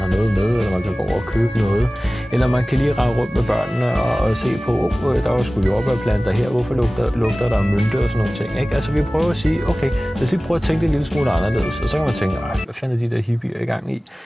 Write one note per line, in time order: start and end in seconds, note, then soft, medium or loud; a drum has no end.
0.00 0.38 C#5 loud
0.10 0.31 A1 loud
0.10 0.27 C#4 medium
0.10 0.27 E4 medium
0.10 0.27 A4 medium
0.10 0.27 C#5 medium
0.10 kick loud
0.10 snare loud
0.10 closed hi-hat medium
0.35 0.52 C#4 medium
0.35 0.51 E4 medium
0.35 0.52 A4 medium
0.35 0.52 C#5 medium
0.35 0.53 D5 medium
0.35 kick medium
0.35 closed hi-hat medium
0.48 0.58 A1 loud
0.48 closed hi-hat soft
0.55 0.61 D5 medium
0.60 0.80 C#2 medium
0.60 0.77 C#4 medium
0.60 0.76 E4 medium
0.60 0.76 A4 medium
0.60 1.05 C#5 medium
0.60 0.76 E5 medium
0.60 snare loud
0.60 closed hi-hat medium
0.83 1.04 C#2 medium
0.83 1.00 C#4 medium
0.83 1.00 E4 medium
0.83 1.00 A4 medium
0.83 1.00 C#5 medium
0.83 closed hi-hat medium
1.07 1.33 E2 loud
1.07 1.24 C#4 medium
1.07 1.24 E4 medium
1.07 1.24 A4 medium
1.07 1.33 B4 medium
1.07 1.24 C#5 medium
1.07 kick medium
1.07 snare medium
1.07 closed hi-hat medium
1.31 1.52 A2 medium
1.31 1.48 C#4 loud
1.31 1.48 E4 medium
1.31 1.48 A4 medium
1.31 1.48 C#5 loud
1.31 1.82 C#5 loud
1.31 kick medium
1.31 closed hi-hat medium
1.55 1.76 A1 loud
1.55 1.72 C#4 loud
1.55 1.72 E4 medium
1.55 1.72 A4 medium
1.55 1.72 C#5 loud
1.55 snare loud
1.55 closed hi-hat medium
1.80 2.00 A#1 medium
1.80 1.96 C#4 medium
1.80 1.96 E4 medium
1.80 1.96 A4 medium
1.80 1.96 C#5 medium
1.80 2.05 D5 medium
1.80 kick medium
1.80 closed hi-hat medium
2.04 2.20 A1 loud
2.04 2.20 C#4 medium
2.04 2.20 E4 medium
2.04 2.20 A4 medium
2.04 2.20 C#5 medium
2.04 2.27 C#5 medium
2.04 kick loud
2.04 snare loud
2.04 crash medium
2.30 2.54 D5 medium
2.40 2.56 A1 loud
2.40 2.56 C#4 medium
2.40 2.57 E4 loud
2.40 2.57 A4 medium
2.40 2.57 C#5 medium
2.40 kick loud
2.40 snare medium
2.55 3.69 C#5 medium
2.75 2.92 A1 loud
2.75 2.92 C#4 loud
2.75 2.92 E4 medium
2.75 2.92 A4 medium
2.75 2.92 C#5 medium
2.75 kick loud
2.75 snare loud
2.99 3.16 A1 loud
2.99 3.16 C#4 loud
2.99 3.16 E4 loud
2.99 3.16 A4 loud
2.99 3.16 C#5 loud
2.99 kick loud
2.99 snare loud
3.35 3.52 A1 loud
3.35 3.52 C#4 loud
3.35 3.52 E4 medium
3.35 3.52 A4 medium
3.35 kick loud
3.35 snare loud
3.35 crash medium
3.49 3.98 E5 loud
3.93 4.15 D2 loud
3.93 4.11 A3 medium
3.93 4.11 D4 medium
3.93 4.11 F#4 medium
3.93 4.11 A4 medium
3.93 4.11 D5 loud
3.93 kick loud
3.93 snare loud
3.93 crash loud
3.98 4.95 D5 medium
4.18 4.49 D2 loud
4.18 4.35 A3 medium
4.18 4.35 D4 medium
4.18 4.35 F#4 medium
4.18 4.35 A4 medium
4.18 4.35 D5 medium
4.18 kick medium
4.18 closed hi-hat medium
4.32 closed hi-hat medium
4.41 4.59 A3 medium
4.41 4.59 D4 medium
4.41 4.58 F#4 medium
4.41 4.58 A4 medium
4.41 4.59 D5 medium
4.41 snare loud
4.41 closed hi-hat loud
4.65 4.77 C#2 medium
4.65 4.83 A3 medium
4.65 4.82 D4 medium
4.65 4.82 F#4 medium
4.65 4.82 A4 medium
4.65 4.82 D5 medium
4.65 closed hi-hat medium
4.79 4.89 D2 medium
4.90 5.11 F#2 medium
4.90 5.07 A3 loud
4.90 5.07 D4 medium
4.90 5.07 F#4 medium
4.90 5.07 A4 medium
4.90 5.07 D5 loud
4.90 kick loud
4.90 snare loud
4.90 closed hi-hat medium
4.94 5.37 A4 medium
5.12 5.35 C#2 medium
5.12 5.30 A3 medium
5.12 5.30 D4 medium
5.12 5.30 F#4 medium
5.12 5.30 A4 medium
5.12 5.30 E5 medium
5.12 kick medium
5.12 snare soft
5.12 closed hi-hat medium
5.37 5.59 C2 medium
5.37 5.54 A3 medium
5.37 5.54 D4 medium
5.37 5.54 F#4 medium
5.37 5.54 A4 medium
5.37 5.54 B4 medium
5.37 snare loud
5.37 closed hi-hat medium
5.60 6.02 B1 loud
5.60 6.00 B3 medium
5.60 6.00 D4 medium
5.60 6.00 F#4 medium
5.60 6.00 B4 medium
5.60 6.00 D5 medium
5.60 kick loud
5.60 crash medium
5.66 6.32 B4 loud
5.87 snare loud
5.87 closed hi-hat medium
6.10 6.40 B1 medium
6.10 6.27 B3 medium
6.10 6.27 D4 medium
6.10 6.27 F#4 medium
6.10 6.27 B4 medium
6.10 6.27 D5 medium
6.10 kick medium
6.10 closed hi-hat medium
6.34 6.51 B3 medium
6.34 6.51 D4 medium
6.34 6.51 F#4 medium
6.34 6.51 B4 medium
6.34 6.51 D5 loud
6.34 snare loud
6.34 closed hi-hat loud
6.58 6.69 B1 medium
6.58 6.75 B3 medium
6.58 6.74 D4 medium
6.58 6.74 F#4 medium
6.58 6.75 B4 medium
6.58 6.75 D5 loud
6.58 closed hi-hat medium
6.71 6.81 A1 medium
6.82 7.02 B1 loud
6.82 6.99 B3 loud
6.82 6.99 D4 loud
6.82 6.99 F#4 loud
6.82 6.99 B4 loud
6.82 6.99 D5 loud
6.82 kick loud
6.82 snare loud
6.82 closed hi-hat medium
6.95 closed hi-hat soft
7.06 7.26 D2 medium
7.06 7.22 B3 medium
7.06 7.22 D4 medium
7.06 7.22 F#4 medium
7.06 7.22 B4 medium
7.06 7.23 D5 loud
7.06 kick medium
7.06 closed hi-hat medium
7.24 7.31 D#5 medium
7.29 7.50 A#1 medium
7.29 7.46 B3 medium
7.29 7.46 D4 medium
7.29 7.46 F#4 medium
7.29 7.46 B4 medium
7.29 7.74 E5 loud
7.29 7.46 E5 medium
7.29 snare loud
7.29 closed hi-hat medium
7.53 7.93 A1 loud
7.53 7.92 A3 medium
7.53 7.92 C#4 medium
7.53 7.92 E4 medium
7.53 7.92 A4 medium
7.53 7.59 C5 medium
7.53 kick loud
7.53 closed hi-hat medium
7.59 7.95 C#5 medium
7.78 8.77 C#5 loud
7.78 snare loud
7.78 closed hi-hat loud
8.01 8.31 A1 loud
8.01 8.17 A3 medium
8.01 8.18 C#4 medium
8.01 8.18 E4 medium
8.01 8.18 A4 medium
8.01 8.17 C#5 medium
8.01 kick loud
8.01 closed hi-hat medium
8.25 8.42 A3 medium
8.25 8.42 C#4 medium
8.25 8.42 E4 medium
8.25 8.42 A4 medium
8.25 8.42 B4 medium
8.25 snare loud
8.25 closed hi-hat medium
8.48 8.59 A1 loud
8.48 8.65 A3 medium
8.48 8.65 C#4 medium
8.48 8.65 E4 medium
8.48 8.65 A4 medium
8.48 8.65 C#5 loud
8.48 closed hi-hat medium
8.62 8.71 G1 medium
8.72 8.93 A1 loud
8.72 8.89 A3 loud
8.72 8.89 C#4 medium
8.72 8.89 E4 medium
8.72 8.89 A4 medium
8.72 9.19 A4 medium
8.72 8.89 C#5 loud
8.72 kick loud
8.72 snare loud
8.72 closed hi-hat medium
8.85 closed hi-hat soft
8.96 9.17 C#2 loud
8.96 9.13 A3 medium
8.96 9.13 C#4 medium
8.96 9.13 E4 medium
8.96 9.13 A4 medium
8.96 9.13 B4 medium
8.96 kick medium
8.96 snare soft
8.96 closed hi-hat medium
9.18 9.41 G#1 loud
9.18 9.36 A3 medium
9.18 9.36 C#4 medium
9.18 9.36 E4 medium
9.18 9.36 A4 medium
9.18 9.36 C#5 medium
9.18 snare loud
9.18 closed hi-hat loud
9.43 9.64 G1 medium
9.43 9.60 A3 medium
9.43 9.60 C#4 medium
9.43 9.60 E4 medium
9.43 9.60 A4 medium
9.43 10.13 B4 loud
9.43 9.60 C#5 medium
9.43 kick loud
9.43 closed hi-hat medium
9.66 9.88 F#1 medium
9.66 9.84 A3 medium
9.66 9.84 C#4 medium
9.66 9.84 F#4 medium
9.66 9.84 A4 medium
9.66 9.84 C#5 loud
9.66 kick loud
9.66 snare loud
9.66 closed hi-hat medium
9.91 10.21 F#1 medium
9.91 10.08 A3 medium
9.91 10.08 C#4 medium
9.91 10.08 F#4 medium
9.91 10.08 A4 medium
9.91 10.08 C#5 medium
9.91 kick medium
9.91 closed hi-hat medium
10.15 10.32 A3 medium
10.15 10.32 C#4 medium
10.15 10.32 F#4 medium
10.15 10.32 A4 medium
10.15 10.32 C#5 loud
10.15 snare loud
10.15 closed hi-hat loud
10.38 10.50 E1 medium
10.38 10.56 A3 medium
10.38 10.55 C#4 medium
10.38 10.55 F#4 medium
10.38 10.55 A4 medium
10.38 10.55 C#5 loud
10.38 closed hi-hat medium
10.52 10.62 F#1 medium
10.62 10.84 A1 loud
10.62 10.79 A3 loud
10.62 10.79 C#4 loud
10.62 10.79 F#4 loud
10.62 10.80 A4 loud
10.62 10.80 C#5 loud
10.62 kick medium
10.62 snare loud
10.62 closed hi-hat medium
10.76 closed hi-hat soft
10.87 11.07 E1 medium
10.87 11.04 A3 medium
10.87 11.04 C#4 medium
10.87 11.04 F#4 medium
10.87 11.04 A4 medium
10.87 11.04 C#5 loud
10.87 kick medium
10.87 snare soft
10.87 closed hi-hat medium
11.10 11.31 E2 loud
11.10 11.28 A3 medium
11.10 11.28 C#4 medium
11.10 11.28 F#4 medium
11.10 11.28 A4 medium
11.10 11.28 C#5 medium
11.10 snare loud
11.10 closed hi-hat loud
11.17 11.59 C#5 loud
11.35 11.55 D#2 medium
11.35 11.52 A3 medium
11.35 11.52 C#4 medium
11.35 11.52 F#4 medium
11.35 11.52 A4 medium
11.35 11.52 E5 medium
11.35 kick medium
11.35 closed hi-hat medium
11.58 11.79 D2 loud
11.58 11.75 A3 medium
11.58 11.75 D4 medium
11.58 11.75 F#4 medium
11.58 11.75 A4 medium
11.58 11.75 D5 loud
11.58 kick loud
11.58 snare loud
11.58 closed hi-hat medium
11.63 12.53 D5 loud
11.82 12.12 D2 loud
11.82 11.99 A3 medium
11.82 11.99 D4 medium
11.82 11.99 F#4 medium
11.82 11.99 A4 medium
11.82 11.99 D5 medium
11.82 kick medium
11.82 closed hi-hat medium
11.95 closed hi-hat soft
12.05 12.23 A3 medium
12.05 12.23 D4 medium
12.05 12.22 F#4 medium
12.05 12.23 A4 medium
12.05 12.23 D5 medium
12.05 snare loud
12.05 closed hi-hat loud
12.30 12.41 C#2 medium
12.30 12.47 A3 medium
12.30 12.47 D4 medium
12.30 12.47 F#4 medium
12.30 12.47 A4 medium
12.30 12.47 D5 medium
12.30 closed hi-hat medium
12.44 12.53 D2 medium
12.54 12.65 F#2 medium
12.54 12.65 A3 loud
12.54 12.65 D4 medium
12.54 12.65 F#4 medium
12.54 12.65 A4 medium
12.54 12.65 D5 loud
12.54 kick loud
12.54 snare medium
12.54 closed hi-hat medium
12.58 12.65 E5 loud